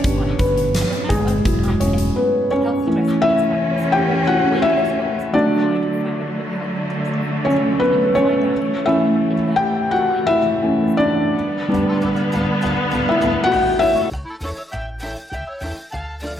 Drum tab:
HH |x-xxxxxxxxxx----|----------------|----------------|----------------|
SD |----o-----------|----------------|----------------|----------------|
BD |o-o---o-o-------|----------------|----------------|----------------|

HH |----------------|
SD |----------------|
BD |----------------|